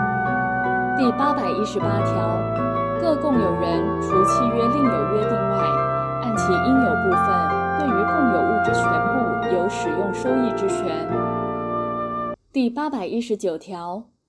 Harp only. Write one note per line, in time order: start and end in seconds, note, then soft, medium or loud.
0.00 1.85 B1 soft
0.00 1.85 G#3 soft
0.00 0.64 B4 soft
0.00 1.03 D5 medium
0.00 0.62 B5 medium
0.00 1.02 D6 medium
0.25 1.43 B3 soft
0.25 1.22 C#5 medium
0.25 0.92 C#6 medium
0.64 1.85 F#4 soft
0.64 1.80 B4 medium
0.64 1.79 B5 medium
1.03 1.85 D4 soft
1.03 1.85 D5 medium
1.03 1.84 D6 medium
1.22 1.99 C#5 medium
1.22 1.98 C#6 medium
1.44 2.56 B3 soft
1.80 3.37 A1 medium
1.80 3.72 B4 medium
1.80 3.70 B5 medium
1.99 2.75 C#5 medium
1.99 2.74 C#6 medium
2.20 3.37 A3 soft
2.56 4.14 B3 soft
2.56 4.28 E5 medium
2.56 4.27 E6 medium
2.75 4.14 C#5 medium
2.75 4.13 C#6 medium
2.95 3.33 A4 soft
3.33 4.14 E2 medium
3.33 4.14 A4 medium
3.33 3.99 A5 medium
3.71 7.63 E4 soft
3.71 5.22 G4 soft
3.71 4.14 B4 medium
3.71 4.13 B5 medium
4.10 6.40 C2 medium
4.10 5.59 D5 medium
4.10 5.58 D6 medium
4.28 8.20 E5 medium
4.28 8.18 E6 medium
4.50 6.40 A#3 soft
4.84 5.98 C4 medium
4.84 5.77 C5 medium
4.84 5.76 C6 medium
5.21 7.50 G4 soft
5.21 6.39 A#4 medium
5.21 6.39 A#5 medium
5.59 6.40 D4 soft
5.59 6.34 D5 medium
5.59 6.33 D6 medium
5.77 7.50 C5 medium
5.77 7.48 C6 medium
5.99 7.12 C4 soft
6.34 8.71 F2 medium
6.34 7.11 D5 medium
6.34 7.10 D6 medium
6.53 10.45 F5 medium
6.53 10.43 F6 medium
6.75 9.04 A3 medium
7.12 8.28 C4 medium
7.12 7.88 D5 medium
7.12 7.78 D6 loud
7.49 8.71 G4 soft
7.49 8.07 C5 medium
7.49 8.06 C6 medium
7.88 8.71 E4 soft
7.88 8.84 D5 medium
7.88 8.22 D6 medium
8.08 11.17 C5 medium
8.08 11.17 C6 medium
8.29 9.43 C4 soft
8.65 11.07 A#1 medium
8.65 9.43 A#4 medium
8.65 9.41 A#5 medium
8.84 12.34 D5 medium
8.84 12.34 D6 medium
9.06 12.34 A3 soft
9.42 10.69 C4 soft
9.42 12.34 A#4 medium
9.42 12.34 A#5 medium
9.85 10.68 F4 soft
9.85 11.11 A4 medium
9.85 11.11 A5 medium
10.25 11.10 D4 soft
10.25 11.18 G4 medium
10.25 11.00 G5 medium
10.68 11.18 C4 soft
10.68 11.11 F4 soft
10.68 12.34 F5 medium
11.09 12.34 A#1 soft
11.09 12.34 A#3 soft
11.09 12.34 D4 soft
11.09 12.34 F4 soft
11.09 12.34 A5 medium
11.13 12.34 A4 soft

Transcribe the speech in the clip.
第八百一十八条，各共有人除契约另有约定外，按其应有部分，对于共有物之全部有使用收益之权。第八百一十九条